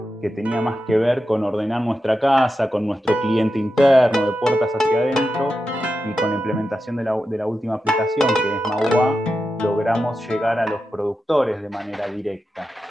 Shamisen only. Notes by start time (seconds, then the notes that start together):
Already playing: A4
3.08 B4
3.78 C5
4.14 B4
4.46 A4
4.80 A4
5.16 B4
5.67 A#4
5.79 A4
6.18 B4
7.89 A4
8.21 B4
8.29 C5
8.35 B4
8.65 B5 C6
8.72 A5
8.78 E5 F5
8.84 B4 C5
8.91 A4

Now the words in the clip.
que tenía más que ver con ordenar nuestra casa, con nuestro cliente interno, de puertas hacia adentro, y con la implementación de la, última aplicación, que es Maua, logramos llegar a los productores de manera directa.